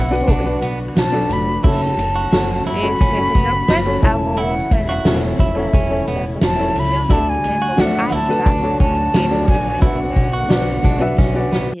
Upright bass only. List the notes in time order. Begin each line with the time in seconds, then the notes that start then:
Already playing: B1
0.28 B1
0.62 B1
0.96 B1
1.29 F1
1.65 F#1
1.97 F#1
2.32 F#1
2.66 F#1
3.01 F#1
3.35 F#1
3.69 F#1
4.03 E1
4.72 E1
5.05 E1
5.40 E1
5.74 E1
6.08 E1
6.42 E1
6.76 C#2
7.10 D2
7.44 D2
7.77 D2
8.11 D2
8.46 D2
8.81 D2
9.14 D2
9.48 A#1
9.82 B1
10.17 B1
10.50 B1
10.84 B1
11.18 B1
11.52 B1